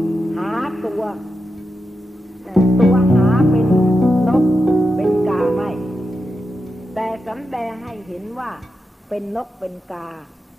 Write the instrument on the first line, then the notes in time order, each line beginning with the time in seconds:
felt piano
Already playing: G#2 E3 G#4
2.56 B1
2.82 F#2
3.10 B2
3.40 D#3
3.70 F#3
4.02 B3
4.33 D#4
4.67 F#4
5.04 G#4
5.40 B4